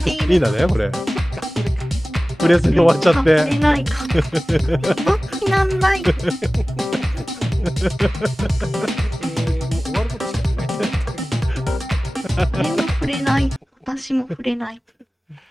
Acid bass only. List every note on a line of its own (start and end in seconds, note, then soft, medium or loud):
0.10 0.13 C4 medium
0.20 0.25 D#3 medium
0.34 0.38 C2 loud
0.45 0.52 C3 loud
0.58 0.67 G3 medium
0.69 0.77 C3 medium
0.83 0.95 C3 medium
0.93 1.01 C4 medium
1.07 1.19 C4 medium
1.18 1.22 C3 loud
1.32 1.35 C3 medium
1.42 1.47 C4 loud
1.56 1.65 A#2 medium
1.67 1.74 C3 medium
1.80 1.92 C3 medium
1.91 1.99 C4 medium
2.05 2.17 C4 medium
2.15 2.20 C3 loud
2.29 2.33 C3 medium
2.40 2.44 C4 loud
2.54 2.62 A#2 medium
2.64 2.72 C3 medium
2.78 2.90 C3 medium
2.88 2.96 C4 medium
3.02 3.14 C4 medium
3.13 3.17 C3 loud
3.27 3.30 C3 medium
3.37 3.42 C4 loud
3.51 3.60 A#2 medium
3.62 3.69 C3 medium
3.76 3.88 C3 medium
3.86 3.94 C4 medium
4.00 4.12 C4 medium
4.11 4.15 C3 loud
4.24 4.28 C3 medium
4.35 4.39 C4 loud
4.49 4.57 A#2 medium
4.59 4.67 C3 medium
4.73 4.85 C3 medium
4.84 4.91 C4 medium
4.97 5.10 C4 medium
5.08 5.13 C3 loud
5.22 5.25 C3 medium
5.32 5.37 C4 loud
5.46 5.55 A#2 medium
5.57 5.64 C3 medium
5.71 5.83 C3 medium
5.81 5.89 C4 medium
5.95 6.07 C4 medium
6.06 6.10 C3 loud
6.19 6.23 C3 medium
6.30 6.35 C4 loud
6.44 6.53 A#2 medium
6.54 6.62 C3 medium
6.68 6.80 C3 medium
6.79 6.86 C4 medium
6.93 7.05 C4 medium
7.03 7.08 C3 loud
7.17 7.20 C3 medium
7.28 7.32 C4 loud
7.41 7.50 A#2 medium
7.52 7.60 C3 medium
7.66 7.78 C3 medium
7.76 7.84 G3 medium
7.90 7.96 C3 medium
8.01 8.08 C3 medium
8.15 8.20 D#3 medium
8.25 8.33 C3 medium
8.39 8.42 G3 loud
8.49 8.57 C3 medium
8.63 8.75 C3 medium
8.74 8.81 C4 medium
8.88 9.00 C4 medium
8.98 9.03 C3 loud
9.12 9.16 C3 medium
9.23 9.27 C4 loud
9.36 9.45 A#2 medium
9.47 9.55 C3 medium
9.61 9.73 C3 medium
9.71 9.79 C4 medium
9.85 9.97 C4 medium
9.96 10.00 C3 loud
10.09 10.13 C3 medium
10.20 10.25 C4 loud
10.34 10.43 A#2 medium
10.45 10.52 C3 medium
10.58 10.70 C3 medium
10.69 10.77 C4 medium
10.83 10.95 C4 medium
10.93 10.98 C3 loud
11.07 11.11 C3 medium
11.18 11.22 C4 loud
11.32 11.40 A#2 medium
11.42 11.50 C3 medium
11.56 11.68 C3 medium
11.67 11.74 C4 medium
11.80 11.93 C4 medium
11.91 11.96 C3 loud
12.05 12.08 C3 medium
12.15 12.20 C4 loud
12.29 12.38 A#2 medium
12.40 12.47 C3 medium
12.54 12.66 C3 medium
12.64 12.72 C4 medium
12.78 12.90 C4 medium
12.89 12.93 C3 loud
13.02 13.06 C3 medium
13.13 13.17 C4 loud
13.27 13.36 A#2 medium
13.37 13.45 C3 medium
13.51 13.56 C3 medium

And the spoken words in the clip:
いるいいんだね、これ。そっか、それか。触れずに終わっちゃっか触。ないかどっちなんだいえー、もう終わることしか考えてなかった。誰も触れない私も触れない